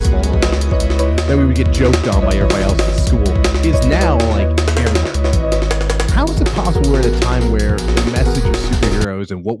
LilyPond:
<<
  \new Staff \with { instrumentName = "Analog synth pad" } { \time 4/4 \key cis \dorian \tempo 4 = 159 <e' b' cis'' dis''>4. <e' b' cis'' dis''>2 r8 | <e' b' cis'' dis''>4. <e' b' cis'' dis''>2 r8 | <e' b' cis'' dis''>4. <e' b' cis'' dis''>2 r8 | <e' b' cis'' dis''>4. <e' b' cis'' dis''>2 r8 |
<b fis' gis' ais'>4. <b fis' gis' ais'>2 r8 | <b fis' gis' ais'>4. <b fis' gis' ais'>2 r8 | }
  \new Staff \with { instrumentName = "Synth stab" } { \time 4/4 \key cis \dorian r4. r16 <e' b' cis'' dis''>8. <e' b' cis'' dis''>16 r8. <e' b' cis'' dis''>16 r16 | r4. r16 <e' b' cis'' dis''>16 r16 <e' b' cis'' dis''>16 r8. <e' b' cis'' dis''>16 r8 | r4. r16 <e' b' cis'' dis''>8. <e' b' cis'' dis''>16 r8. <e' b' cis'' dis''>16 r16 | r4. r16 <e' b' cis'' dis''>16 r16 <e' b' cis'' dis''>16 <e' b' cis'' dis''>16 r4 r16 |
r4. r16 <b fis' gis' ais'>8. <b fis' gis' ais'>16 r8. <b fis' gis' ais'>16 r16 | r4. r16 <b fis' gis' ais'>16 r16 <b fis' gis' ais'>16 r8. <b fis' gis' ais'>16 r8 | }
  \new Staff \with { instrumentName = "Sub bass" } { \clef bass \time 4/4 \key cis \dorian cis,4.~ cis,16 r16 cis,8. dis,4~ dis,16~ | dis,4~ dis,16 r16 cis,8 gis,,2 | cis,4.~ cis,16 r16 cis,8. dis,4~ dis,16~ | dis,4~ dis,16 r16 cis,8 gis,,2 |
gis,,4.~ gis,,16 r16 gis,,8. ais,,4~ ais,,16~ | ais,,4~ ais,,16 r16 gis,,8 dis,,2 | }
  \new DrumStaff \with { instrumentName = "Drums" } \drummode { \time 4/4 <hh bd>8 hh16 bd16 <hh sn>16 sn16 hh16 bd16 hh16 sn16 hh8 <hh sn>16 sn8. | hh16 bd16 hh16 sn16 <hh sn>16 sn16 <hh bd>8 hh16 bd16 <hho sn>16 sn16 <hh bd>16 <hho sn>16 sn16 <hh bd>16 | <hh bd>8 hh16 bd16 <hh sn>16 sn16 hh16 bd16 hh16 sn16 hh8 <hh sn>16 sn8. | <hh sn>16 <hh sn>16 <hh sn>16 <hh sn>16 <hh sn>16 sn16 hh16 sn16 <hh bd>8 <hh sn>16 sn16 <hh sn>16 sn16 <hh sn>16 <hh sn>16 |
<hh bd tamb>8 <hh tamb>16 bd16 <hh sn tamb>16 sn16 <hh tamb>16 bd16 <hh tamb>16 sn16 <hh tamb>16 sn16 <hh sn tamb>16 sn16 <sn tamb>8 | <hh tamb>16 bd16 <hh sn tamb>16 sn16 <hh sn tamb>16 sn16 <hh bd tamb>16 hh16 <hh tamb>16 bd16 <hho sn tamb>16 sn16 <hh bd sn tamb>16 <hho sn>16 <sn tamb>16 <hh bd sn tamb>16 | }
>>